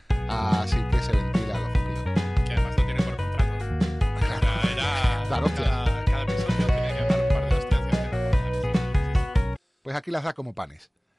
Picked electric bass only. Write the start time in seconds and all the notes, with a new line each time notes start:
0.11 B1
0.41 F#2
0.72 B1
1.13 B1
1.53 A#1
1.75 B1
2.06 F#2
2.37 B1
2.78 B1
3.19 F#1
3.39 G#1
3.70 D#2
4.01 G#1
4.42 G#1
4.83 F#1
5.04 G#1
5.35 D#2
5.66 G#1
6.07 G#1
6.49 A#1
6.69 B1
6.99 A#1
7.10 B1
7.30 C#2
7.72 B1
8.12 A#1
8.33 B1
8.63 A#1
8.95 C#2
9.36 B1